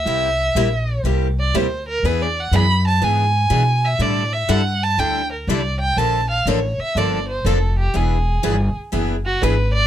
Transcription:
Already playing: E5
0.04 C2 C3 G3 A#3 E4 G4
0.55 A#1 C3 G3 A#3 E4 G4
1.04 C2 C3 G3 A#3 E4 G4
1.39 D5
1.54 D2 C3 G3 A#3 E4 G4 C5
1.88 A#4
2.03 E2 E3 B3 D4 G#4 B4
2.22 D5
2.40 F#5
2.52 F#2 E3 B3 D4 G#4 B4 B5
2.87 A5
3.01 G#2 E3 B3 D4 G#4 B4 G#5
3.50 B2 E3 B3 D4 G#4 B4
3.85 E5
3.99 A2 D3 G3 D4 E4 A4 D5
4.33 E5
4.48 G2 D3 G3 D4 E4 A4 F#5
4.83 A5
4.98 D2 D3 G3 D4 E4 A4 G5
5.32 A#4
5.47 C2 D3 G3 D4 E4 A4 D5
5.80 G5
5.96 A#1 D3 F3 A#3 D4 A4 A5
6.30 F5
6.46 A1 D3 F3 A#3 D4 A4 C#5
6.78 E5, muted upright bass stroke
6.95 G1 D3 F3 A#3 D4 A4 D5
7.28 C5
7.45 F1 D3 F3 A#3 D4 A4
7.79 G4
7.94 E1 E3 B3 D4 G#4 B4
8.43 G1 E3 B3 D4 G#4 B4
8.75 muted upright bass stroke
8.92 F#1 E3 B3 D4 G#4 B4
9.26 F#4
9.41 G#1 E3 B3 D4 G#4 B4
9.73 D5

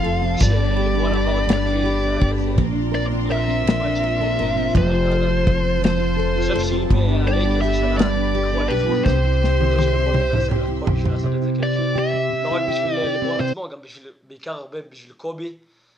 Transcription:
Already playing: F3 C4 F4 A4 C5 F5 A5 C6
0.03 F1 F4 A4, ride
0.22 C4 A4
0.39 G1 G2 G3 G4 D5 B5, kick, ride
0.58 B3 D4
0.76 G4 A4, ride
0.94 B3 D4
1.11 D4 G4, ride
1.29 B3 A4
1.46 G2 G3, ride
1.50 D5, snare
1.66 B3 D4
1.83 G4 A4, ride
2.02 B3 D4
2.20 G1 D4 G4, kick, ride
2.37 B3 A4
2.55 A#1 A#2 F3, kick, ride
2.59 F4 A#5 C6
2.73 C4 D4
2.92 A#4 D5, ride
3.11 C4 D4
3.29 D4 A#4 E5, ride
3.48 C4 A#4
3.65 A#2 F3, snare, ride
3.82 C4 D4
4.01 A#4, ride
4.20 C4 D4
4.39 G1 D4 A#4, ride
4.56 C4 A#4
4.74 F1 F3 C5 A5 C6, kick, ride
4.92 C4 F4
5.10 A4, ride
5.28 C4 F4
5.45 F4 A4, kick, ride
5.63 C4 A4
5.81 F3, ride
5.85 C5, snare
5.98 C4 F4
6.17 A4, ride
6.35 C4 F4
6.53 F1 F4 A4, ride
6.72 C4 A4
6.89 G1 G2 G3 G4 D5 B5, kick, ride
7.07 B3 D4
7.26 G4 A4 D5, ride
7.44 B3 D4
7.61 D4 G4 E5, ride
7.80 B3 A4
7.97 G2 G3 D5, snare, ride
8.16 B3 D4
8.34 G4 A4, ride
8.52 B3 D4
8.68 B1 D4 G4 B4, ride
8.88 B3 A4
9.05 C2 C3 C4 C5 E5 C6, kick, snare
9.23 C4 E4
9.42 G4, snare
9.59 C4 E4, high tom
9.77 E4 G4, high tom
9.96 C4 G4
10.14 C4, mid tom
10.32 C4 E4, mid tom
10.50 G4, mid tom
10.68 C4 E4
10.86 B1 E4 G4, floor tom
11.04 C4 G4, floor tom
11.23 C3
11.42 E4
11.60 G4 D5
11.78 E4
11.95 G4 E5
12.13 C4
12.32 C3
12.51 E4
12.68 G4
12.85 E4
12.97 D5
13.04 G4
13.22 C4
13.39 C3 C5

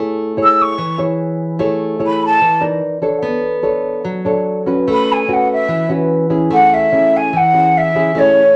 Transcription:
Already playing: A3 E4 G#4 C#5
0.37 E4 G#4 C#5
0.43 E6
0.61 C#6
0.78 E3
0.98 E4 G#4 C#5
1.59 A3 E4 G#4 C#5
1.99 E4 G#4 C#5
2.06 B5
2.25 A5
2.41 E3
2.61 D#4 A#4 D5
3.02 D4 A4 C#5
3.22 B3
3.63 D4 A4 C#5
4.05 F#3
4.25 D4 A4 C#5
4.66 C#4 F#4 B4
4.88 A3
4.93 B5
5.12 G#5
5.28 C#4 F#4 B4
5.33 F#5
5.52 E5
5.68 E3
5.89 C#4 F#4 B4
6.30 C#4 E4 G#4
6.50 A3 F#5
6.73 E5
6.92 C#4 E4 G#4
7.16 G#5
7.33 E3 F#5
7.53 C#4 E4 G#4
7.77 E5
7.95 C#4 E4 G#4
8.15 A3 C#4 E4 G#4 C#5

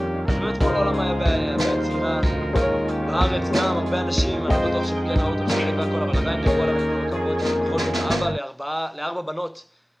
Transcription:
Already playing: F2 D#3 G3 A#3 C#4 D#4 F4 G4 A#4 C#5
0.24 A#4, kick
0.28 C2, closed hi-hat
0.59 C#2 C#3 F3 G#3 C4 D#4 E4 F4 A#4, kick, closed hi-hat
0.63 A#4
0.67 F4 C5
0.91 G#4, closed hi-hat
1.25 D#2, kick, closed hi-hat
1.57 G3 D#4 F4 B4 C5, snare, closed hi-hat
1.61 F4 C5
1.90 closed hi-hat
2.21 D2 A#4, kick, closed hi-hat
2.53 D#2 D#3 G#3 C#4 D#4 F4 A#4 C5, kick, closed hi-hat
2.62 C#5
2.87 A#3 C#4 G4, closed hi-hat
3.21 F2, kick, closed hi-hat
3.50 G#3 D#4 F4 G#4 C#5, closed hi-hat
3.54 C#4 F4, snare
3.86 closed hi-hat
4.18 E2, kick, closed hi-hat
4.48 F2 F3 G#3 D#4 F4 C5 D#5 G5, kick, closed hi-hat
4.53 D#4 G#4
4.83 G#4, closed hi-hat
5.15 G2 G4, kick, closed hi-hat
5.47 G3 C4 D#4 F4 G4 A#4, snare, closed hi-hat
5.81 closed hi-hat
6.13 D2 C#4 A#4, kick, closed hi-hat
6.43 D#2 D#3 A#3 C#4 D#4 G#4, kick, closed hi-hat
6.47 C#5
6.78 closed hi-hat
7.11 F2 G#4, closed hi-hat
7.42 A#3 C#4 D#4 G#4 A#4, snare
7.78 snare
7.93 snare
8.09 G1, snare

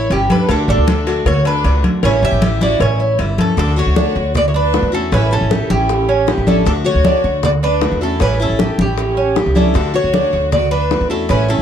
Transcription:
Already playing: E4 C#5
0.10 G1 E3 G3 C#4 E4 G4, cowbell, high conga
0.30 D4 A4 B4, cowbell, high conga
0.49 D2 D3 A3 D4 F#4 A4, cowbell, high conga
0.68 A1 D4 A4, high conga
0.77 D2
0.87 D3 A3 D4 F#4 A4, cowbell, high conga
1.07 A3 D4 F#4, cowbell, high conga
1.26 D2 F#4 C#5, muted steel-string acoustic guitar stroke, cowbell, high conga, low conga
1.45 D4 A4 B4, cowbell, high conga
1.64 C#2 D3 A3 D4 F#4 D5, cowbell, high conga
1.84 cowbell, high conga
2.03 A1 E3 G3 C#4 E4 C#5, cowbell, high conga
2.22 E2 G4 E5, high conga
2.32 A1
2.42 E3 G3 C#4 E4, cowbell, high conga
2.61 G3 C#4 E4 F#4 D5, high conga
2.80 A1 C#4 E4 C#5, muted steel-string acoustic guitar stroke, cowbell, high conga
3.00 E4, high conga
3.19 G1 E3 G3 C#4 E4, cowbell, high conga
3.38 C#4 A4, cowbell, high conga
3.57 D2 D3 A3 D4 F#4 A4, high bongo, high conga
3.76 A3 D4 F#4 C#5, high conga
3.86 D2
3.96 D3 A3 D4 F#4, high bongo, high conga
4.16 D2 F#4, high conga
4.35 F#4 D5, muted steel-string acoustic guitar stroke, high bongo, high conga, low conga
4.46 E4 C#5
4.54 D4 B4, high conga
4.73 D3 A3 D4 F#4, high bongo, low bongo, high conga
4.82 E2
4.92 A3 C#4 D4 E4 F#4 A4
5.12 A1 E3 G3 C#4 E4 B4, high bongo, high conga
5.31 G3 C#4 E4 A4, high bongo, high conga
5.41 A1
5.50 E3 G3 C#4 E4 G4, high bongo, high conga
5.70 A1 C#4 E4 G4, high bongo, high conga
5.89 muted steel-string acoustic guitar stroke, high bongo, high conga
6.09 C#4, high conga
6.27 E3 G3 C#4 E4 G4, high bongo, low bongo, high conga
6.38 A1
6.47 G3 C#4 D4 E4 A4, high bongo, high conga
6.66 D2 D3 A3 D4 F#4 A4, high bongo, high conga
6.84 A3 D4 F#4 C#5, high conga
6.95 D2
7.04 D3 A3 D4 F#4, high bongo, high conga
7.24 D2 F#4, high conga
7.43 F#4 D5, muted steel-string acoustic guitar stroke, high bongo, high conga, low conga
7.62 D4 B4, high conga
7.81 D3 A3 D4 F#4, high bongo, low bongo, high conga
7.92 E2
8.01 A3 C#4 D4 E4 F#4 A4
8.20 A1 E3 G3 C#4 E4 B4, high bongo, high conga
8.40 G3 C#4 E4 A4, high bongo, high conga
8.49 A1
8.59 E3 G3 C#4 E4 G4, high bongo, high conga
8.78 A1 C#4 E4 G4, high bongo, high conga
8.97 muted steel-string acoustic guitar stroke, high bongo, high conga
9.17 C#4, high conga
9.36 E3 G3 C#4 E4 G4, high bongo, low bongo, high conga
9.46 C#2
9.55 G3 C#4 D4 E4 A4, high bongo, high conga
9.74 D2 D3 A3 D4 F#4 A4, high bongo, high conga
9.94 A3 D4 F#4 C#5, high conga
10.04 D2
10.13 D3 A3 D4 F#4, high bongo, high conga
10.33 D2 F#4, high conga
10.52 F#4 D5, muted steel-string acoustic guitar stroke, high bongo, high conga, low conga
10.71 D4 B4, high conga
10.91 D3 A3 D4 F#4, high bongo, low bongo, high conga
11.01 E2
11.10 A3 C#4 D4 E4 F#4 A4
11.29 A1 E3 G3 C#4 E4 B4, high bongo, high conga
11.48 G3 C#4 E4 A4, high bongo, high conga
11.58 A1

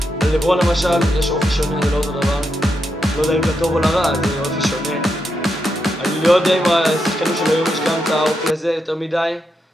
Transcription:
Already playing: C#3 F#3 E4 A4, riser
0.02 closed hi-hat
0.22 kick, snare
0.42 closed hi-hat
0.62 kick, snare
0.82 closed hi-hat
0.93 closed hi-hat
1.02 kick, snare
1.22 closed hi-hat
1.42 kick, snare
1.63 closed hi-hat
1.83 kick, snare
2.03 closed hi-hat
2.23 E2 G#3 E4 B4, kick, snare
2.43 closed hi-hat
2.54 closed hi-hat
2.63 kick, snare
2.83 closed hi-hat
3.04 kick, snare
3.24 closed hi-hat
3.44 kick, snare
3.64 closed hi-hat
3.84 kick, snare
4.04 closed hi-hat
4.15 closed hi-hat
4.24 kick, snare
4.45 closed hi-hat
4.65 kick, snare
4.85 closed hi-hat
5.05 kick, snare
5.25 closed hi-hat
5.45 D3 A3 F#4 A4, kick, snare
5.65 snare, closed hi-hat
5.76 closed hi-hat
5.85 kick, snare
6.06 snare, open hi-hat
6.26 kick, snare
6.46 snare, closed hi-hat
6.66 kick, snare
6.86 snare, open hi-hat
7.06 kick, snare
7.26 snare, closed hi-hat
7.37 closed hi-hat
7.47 kick, snare
7.67 snare, open hi-hat
7.87 kick, snare
8.07 snare, closed hi-hat
8.27 kick, snare
8.47 snare, open hi-hat

